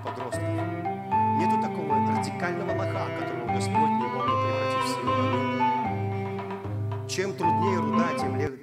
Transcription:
0.07 darbuka tek
0.20 darbuka ka
0.32 C3 E3 E4 E5, darbuka dum
0.58 F3 F5, darbuka tek
0.85 G3 G4 G5
1.12 A3 A4 A5, darbuka dum
1.19 A5
1.26 A5
1.34 A5
1.39 A4 A5, darbuka tek
1.49 A5
1.64 G3 G4 G5
1.90 A3 A4 A5, darbuka dum
2.15 G3 G4 G5, darbuka tek
2.42 F3 F4 F5
2.62 F4
2.68 E3 E4 E5, darbuka dum
2.95 darbuka tek
3.22 F4 F5
3.46 C3 G3 G4 G5, darbuka dum
3.73 A3 A4 A5, darbuka tek
3.99 B3 B4 B5
4.19 D5 D6
4.27 C4 C5 C6, darbuka dum
4.53 darbuka tek
4.75 C6
4.79 B4 B5
5.05 C4 C5 C6, darbuka dum
5.32 B3 B5, darbuka tek
5.60 A5, darbuka ka
5.78 F5
5.84 G3 G4 G5, darbuka dum
6.12 darbuka tek
6.25 darbuka ka
6.38 darbuka tek
6.50 darbuka ka
6.64 C3, darbuka dum
6.91 darbuka tek
7.42 A3 A4 A5, darbuka dum
7.62 C6
7.67 B4 B5, darbuka tek
7.93 C4 C5 C6
8.19 G3 G4 G5, darbuka dum

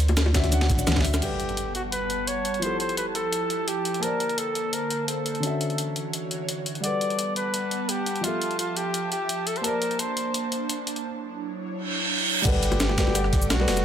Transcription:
Already playing: D2
0.08 closed hi-hat, high bongo
0.17 snare, closed hi-hat, ride, shaker
0.26 snare, high bongo
0.33 D3 C#4 F#4 E5, kick, cross-stick, snare, closed hi-hat, ride, shaker
0.44 D2, snare, closed hi-hat, high bongo
0.50 D3 C#4 F#4 F#5, closed hi-hat, ride, shaker
0.61 cross-stick, snare, ride
0.70 A1, kick, snare, closed hi-hat, shaker
0.77 D3 C#4 F#4 F#5, ride, shaker
0.87 D2, snare, closed hi-hat, high tom, ride, shaker
0.92 D3 C#4, snare, ride
0.96 F#4 E5, kick, snare, ride
1.01 cross-stick, snare, open hi-hat, ride, shaker
1.05 ride
1.14 snare, closed hi-hat, shaker
1.19 G3 B3 G4 F#5 A5, closed hi-hat, crash, impact
1.23 A4 B4
1.40 closed hi-hat
1.49 closed hi-hat
1.57 closed hi-hat
1.75 F#4, closed hi-hat
1.92 B4, closed hi-hat
2.10 closed hi-hat
2.27 C#5, closed hi-hat
2.45 closed hi-hat
2.54 closed hi-hat
2.59 F3 E4 G4 C5, closed hi-hat
2.64 G4 A4
2.80 C5, closed hi-hat
2.89 closed hi-hat
2.97 B4, closed hi-hat
3.15 A4, closed hi-hat
3.33 closed hi-hat
3.50 closed hi-hat
3.68 G4, closed hi-hat
3.85 closed hi-hat
3.94 closed hi-hat
4.00 D3 A#3 A#4 C5 A5, closed hi-hat
4.04 C5 D5
4.20 closed hi-hat
4.29 closed hi-hat
4.38 A4, closed hi-hat
4.55 closed hi-hat
4.73 A#4, closed hi-hat
4.90 closed hi-hat
5.08 A4, closed hi-hat
5.26 closed hi-hat
5.35 closed hi-hat
5.40 D3 E3 C#4 F#4 C#5, closed hi-hat
5.44 F#4 E5
5.61 closed hi-hat
5.70 closed hi-hat
5.78 closed hi-hat
5.96 closed hi-hat
6.13 closed hi-hat
6.31 closed hi-hat
6.49 closed hi-hat
6.66 closed hi-hat
6.75 closed hi-hat
6.80 G3 B3 D5 F#5 A5, closed hi-hat
6.85 A4 B4
7.01 closed hi-hat
7.10 closed hi-hat
7.19 closed hi-hat
7.36 B4, closed hi-hat
7.54 closed hi-hat
7.71 closed hi-hat
7.89 G4, closed hi-hat
8.06 closed hi-hat
8.16 closed hi-hat
8.21 F3 F4 G4 E5, closed hi-hat
8.25 G4 A4
8.42 closed hi-hat
8.51 closed hi-hat
8.59 F4, closed hi-hat
8.76 G4, closed hi-hat
8.94 closed hi-hat
9.12 G4, closed hi-hat
9.29 closed hi-hat
9.47 A4, closed hi-hat
9.56 C5, closed hi-hat
9.61 A#3 D4 A#4 C5 A5, closed hi-hat
9.65 C5 D5
9.82 closed hi-hat
9.91 closed hi-hat
9.99 C5, closed hi-hat
10.17 closed hi-hat
10.34 closed hi-hat
10.52 closed hi-hat
10.69 closed hi-hat
10.87 closed hi-hat
10.96 closed hi-hat
11.05 F#3 E4 C#5
11.75 reverse cymbal
12.42 G1 G3 A3 G4 B4 F#5, kick, closed hi-hat, crash, ride, sub drop, shaker
12.46 A4 B4
12.63 closed hi-hat, ride, shaker
12.72 closed hi-hat, high bongo
12.80 snare, closed hi-hat, ride, shaker
12.89 snare, high bongo
12.96 G3 F#4 A4 B4, kick, cross-stick, snare, closed hi-hat, ride, shaker
13.07 G1, snare, high bongo
13.12 G3 F#5, cross-stick, closed hi-hat, ride, shaker
13.16 A4 D5
13.24 cross-stick
13.33 kick, closed hi-hat, ride
13.42 shaker
13.50 B1 F#4, snare, closed hi-hat, ride, shaker
13.58 G3 F#4 A4 B4, snare
13.68 F1, snare, open hi-hat, ride, high bongo, shaker
13.77 snare, closed hi-hat, shaker

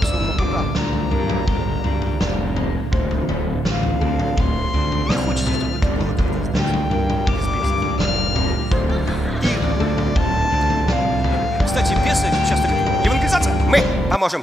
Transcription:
Already playing: D3 F4
0.02 G1 G2 G3 A#3 D5 E6, kick, floor tom
0.20 floor tom
0.38 G1 D3 D6, kick, floor tom, mid tom
0.75 D2 G3 A#5, snare
0.93 floor tom
1.10 G2 D4 A#4, floor tom
1.30 mid tom
1.47 G1 G4, kick, floor tom
1.84 G2 D4, floor tom
2.02 floor tom
2.20 F1 G3 D5, snare, mid tom
2.56 A#3, floor tom, mid tom
2.92 D1 D2 A3 C4 C5, kick, floor tom
3.11 floor tom
3.29 D1 A2, mid tom
3.65 A1 D3 F5, snare
3.83 floor tom
4.00 D2 C4 A4, floor tom
4.20 mid tom
4.37 D1 F4 C6, kick, floor tom
4.74 D2 C4, floor tom
4.92 floor tom
5.09 C2 D3 D5 F6, snare, mid tom
5.45 A3, floor tom, mid tom
5.82 G1 G2 G3 A#3 F4 D5, kick, floor tom
6.01 floor tom
6.18 G1 D3, kick, floor tom, mid tom
6.54 D2 G3 G5, snare
6.74 floor tom
6.90 G2 D4 A#4, floor tom
7.10 mid tom
7.26 G1 G4 D6, kick, floor tom
7.62 G2 D4, floor tom
7.82 floor tom
7.99 F1 G3 D5 F6, snare, mid tom
8.35 A#3, floor tom, mid tom
8.71 D1 D2 D3 A3 C4 C5, kick, floor tom
8.90 floor tom
9.07 D1 A2, mid tom
9.43 A1 D3 D5, snare
9.62 floor tom
9.80 D2 C4 A4, floor tom
9.98 mid tom
10.15 D1 F4 A5, kick, floor tom
10.51 D2 C4, floor tom
10.70 floor tom
10.87 C2 D3 D5, snare, mid tom
10.91 F5
11.24 A3, floor tom, mid tom
11.60 G1 G2 D3 G3 A#3 D5 G5, kick, floor tom
11.79 floor tom
11.96 G1 D3, kick, floor tom, mid tom
12.32 D2 G3, snare
12.50 floor tom
12.68 G2 D4 A#4, floor tom
12.87 mid tom
13.05 G1 G4, kick, floor tom
13.40 G2 D4, floor tom
13.60 floor tom
13.76 F1 G3 C5 D5, snare, mid tom
14.13 A#3

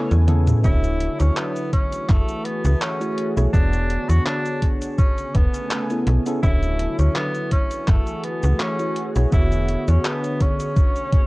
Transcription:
Already playing: C#3 A3 B3 C#4 E4 G#4 A4 G#5
0.11 E2, closed hi-hat, cabasa
0.28 B3 C#4 E4 G#4 A4, closed hi-hat, high tom
0.48 closed hi-hat, mid tom, cabasa
0.63 D1 D3 F#3 D4 E4 F#4 A4 C#5, kick, closed hi-hat, cabasa
0.84 closed hi-hat, cabasa
1.01 closed hi-hat
1.20 D2 C#4, closed hi-hat, cabasa
1.37 B3, clap, closed hi-hat, cabasa
1.56 closed hi-hat, cabasa
1.73 E3 A3 C#4 F#4 G#4, kick, closed hi-hat
1.93 closed hi-hat, cabasa
2.09 F#1 A3, kick, clap, closed hi-hat, cabasa
2.29 closed hi-hat, cabasa
2.45 B3, closed hi-hat
2.65 C#2, closed hi-hat, cabasa
2.81 C#4, clap, closed hi-hat, cabasa
3.00 A3 E4 F#4 G#4 C#5, closed hi-hat, cabasa
3.18 closed hi-hat
3.37 B1 A3 E4 F#4 G#4 C#5, closed hi-hat, cabasa
3.52 E1 D3 B3 D4 G#4 C#5, kick, closed hi-hat, cabasa
3.73 closed hi-hat, cabasa
3.90 closed hi-hat
4.09 E2 F#4, closed hi-hat, cabasa
4.26 D4, clap, closed hi-hat, cabasa
4.46 closed hi-hat, cabasa
4.62 kick, closed hi-hat
4.82 closed hi-hat, cabasa
4.98 C#3 A3 B3 C#4 G#5, kick, closed hi-hat, cabasa
5.18 closed hi-hat, cabasa
5.34 E1 B3, kick, closed hi-hat
5.54 closed hi-hat, cabasa
5.71 clap, closed hi-hat, cabasa
5.90 B3 C#4 E4 G#4 A4, closed hi-hat, cabasa
6.07 B1, closed hi-hat
6.26 B3 C#4 E4 G#4 A4, closed hi-hat, cabasa
6.42 D1 D3 F#3 D4 E4 F#4 A4 C#5, kick, closed hi-hat, cabasa
6.63 closed hi-hat, cabasa
6.79 closed hi-hat
6.99 D2 C#4, closed hi-hat, cabasa
7.15 B3, clap, closed hi-hat, cabasa
7.35 closed hi-hat, cabasa
7.51 E3 A3 C#4 F#4 G#4, kick, closed hi-hat
7.71 closed hi-hat, cabasa
7.88 F#1 A3, kick, clap, closed hi-hat, cabasa
8.07 closed hi-hat, cabasa
8.24 B3, closed hi-hat
8.43 C#2, closed hi-hat, cabasa
8.60 C#4, clap, closed hi-hat, cabasa
8.79 A3 E4 F#4 G#4 C#5, closed hi-hat, cabasa
8.96 closed hi-hat
9.15 B1 A3 E4 F#4 G#4 C#5, closed hi-hat, cabasa
9.30 E1 D3 B3 E4 F#4 G#4 C#5, kick, closed hi-hat, cabasa
9.52 closed hi-hat, cabasa
9.68 closed hi-hat
9.88 E2 C#4, closed hi-hat, cabasa
10.05 B3, clap, closed hi-hat, cabasa
10.24 closed hi-hat, cabasa
10.40 C#4, kick, closed hi-hat
10.60 closed hi-hat, cabasa
10.77 B2 A3 G#5, kick, closed hi-hat, cabasa
10.96 closed hi-hat, cabasa
11.12 kick, closed hi-hat

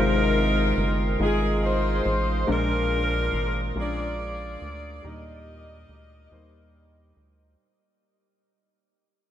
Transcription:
Already playing: G#1 C3 G#3 D#4 F4 A#4
0.00 C5
0.77 G1
1.19 G#1 G#3 D#4 F4 G#4 D#5
1.64 D#4 F4 C5
2.06 A1
2.47 A#1 A#2 G#3 D4 F4 A#4
2.52 A#4
3.33 G#1
3.75 A#1 G#3 C#4 F4 G#4 A#4
3.80 D4 D5
4.62 D2
5.02 D#2 A#2 G3 A#3 D#4 A#4
5.07 G4 A#4 D#5
5.89 D2
6.32 D#2 G3 A#3 D#4 C5
7.17 D2

